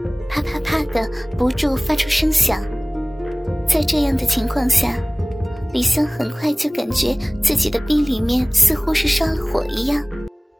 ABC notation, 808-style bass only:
X:1
M:4/4
L:1/16
Q:1/4=140
K:Fm
V:1 name="808-style bass" clef=bass
F,,,3 F,,,3 F,,,6 F,,,2 F,,,2 | F,,,4 F,,,2 F,,,8- F,,,2 | A,,,3 A,,,2 G,,, A,,,6 A,,,2 A,,,2 | B,,,2 B,,,2 B,,,2 B,,6 z4 |
F,,,3 F,,,3 F,,,6 F,,,2 F,,,2 | F,,,4 F,,,2 F,,,8- F,,,2 |]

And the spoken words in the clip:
啪啪啪的不住发出声响。在这样的情况下，李湘很快就感觉自己的臂里面似乎是烧了火一样。